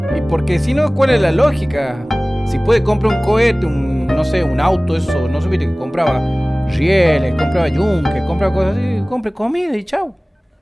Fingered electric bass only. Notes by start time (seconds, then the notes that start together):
0.11 D2
0.77 G2
1.11 D2
2.10 G1
2.76 C2
4.08 C2
4.75 F2
5.08 E2
6.08 C2
6.74 D#2
8.05 D2
8.72 G2